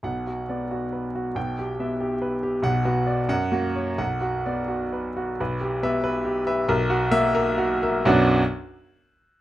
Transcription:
<<
  \new Staff \with { instrumentName = "Grand piano" } { \time 6/8 \key b \minor \tempo 4. = 90 << { fis''4 r2 | g''4 r2 | fis''4 r8 fis''4 r8 | fis''4 r2 |
r4 e''8 r4. | r4 e''8 r4. | <b,, fis, fis b d' fis'>8 r2 r8 | } \\ { r8 fis'8 d''8 fis'8 b'8 fis'8 | r8 g'8 e''8 g'8 b'8 g'8 | r8 fis'8 d''8 r8 fis'8 cis''8 | r8 fis'8 d''8 fis'8 b'8 fis'8 |
b'8 g'8 b'8 b'8 g'8 <b' e''>8 | ais'8 fis'8 ais'8 ais'8 fis'8 <ais' e''>8 | r2. | } >> }
  \new Staff \with { instrumentName = "Grand piano" } { \clef bass \time 6/8 \key b \minor <b,, b,>4 b4 r4 | <b,, b,>4 b4 r4 | <b,, b,>8 b4 fis,8 ais4 | b,,4 b4 r4 |
b,,4 b4 r4 | b,,4 ais4 r4 | r2. | }
>>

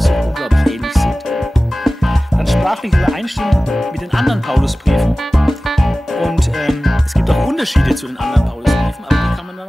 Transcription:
<<
  \new Staff \with { instrumentName = "Clean electric guitar" } { \time 4/4 \key bes \mixolydian \tempo 4 = 99 <d' aes' c''>16 r8 <d' aes' c''>16 r8 <d' aes' d''>16 r16 <d' aes' c''>16 r8 <d' aes' c''>16 r16 <d' aes' c''>16 r8 | <d' aes' c''>16 r8 <d' aes' c''>16 r8 <d' aes' d''>16 r16 <d' aes' c''>16 r8 <d' aes' c''>16 r16 <d' aes' c''>16 r8 | <d' aes' c''>16 r8 <d' aes' c''>16 r8 <d' aes' d''>16 r16 <d' aes' c''>16 r8 <d' aes' c''>16 r16 <d' aes' c''>16 r8 | <d' aes' c''>16 r8 <d' aes' c''>16 r8 <d' aes' d''>16 r8 <d' aes' c''>8 r16 <d' aes' c''>8 r8 | }
  \new Staff \with { instrumentName = "Baritone saxophone" } { \time 4/4 \key bes \mixolydian r8 d'16 r8 d'16 r2 r8 | r1 | r8 d'16 r8 d'16 r2 r8 | r2 r16 d'8 r16 d'8 r8 | }
  \new Staff \with { instrumentName = "Slap bass" } { \clef bass \time 4/4 \key bes \mixolydian bes,,8 r16 d,16 r8 bes,,16 r8. bes,16 r8 bes,,16 r16 a,,16 | bes,,16 r8 f,,16 r8. bes,,16 bes,16 r8 bes,16 bes,16 r16 a,,16 r16 | bes,,8 r16 d,16 r8 bes,,16 r8. bes,16 r8 bes,,16 r16 a,,16 | bes,,16 r8 f,,16 r8. bes,,16 r16 bes,,8 r16 bes,,8 r8 | }
  \new DrumStaff \with { instrumentName = "Drums" } \drummode { \time 4/4 <hh bd>16 hh16 hh16 <hh bd>16 sn16 hh16 <hh bd>16 hh16 hh16 hh16 <hh bd>16 hh16 sn16 hh16 <hh bd>16 hh16 | hh16 hh16 hh16 <hh bd>16 sn16 hh16 <hh sn>16 <hh bd>16 hh16 hh16 hh16 hh16 sn16 hh16 <hh bd>16 hh16 | <hh bd>16 hh16 hh16 <hh bd>16 sn16 hh16 <hh bd sn>16 hh16 hh16 hh16 <hh bd>16 hh16 sn16 hh16 <hh bd>16 hh16 | hh16 hh16 hh16 <hh bd>16 sn16 hh16 hho16 <hh bd>16 r16 <cymc bd sn>8. <cymc bd sn>4 | }
>>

